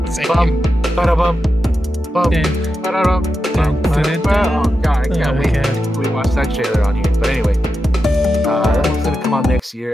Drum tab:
CC |----------------|----------------|----------------|----------------|
HH |----------------|xxxxx-xxxxxxx-x-|xxxxx-oxxxxxx-x-|xxxxx-xxxxxxx-x-|
CP |--x-----x-------|--------x-------|--x-----x-------|--------x-------|
SD |--o-----o-------|--------o-------|--o-----o-------|--------o-------|
BD |---o--o---o---o-|o-----o-------o-|---o--o---o---o-|o-----o-------o-|

CC |----------------|x---------------|
HH |xxxxx-xxxxxxxxx-|xxxxx-xxxxxxx-x-|
CP |--x-----x-------|--------x-------|
SD |--o-----o------o|--------o-------|
BD |---o--o---o-o-o-|o-----o-------o-|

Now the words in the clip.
Same. Bum, ba-da-bum, bum, Dun, dun, Bum, dun, ba-da-ba. dun, Oh god, I Oh, can't wait till we, till we watch that trailer on here. But anyway, uh, that movie's gonna come out next year.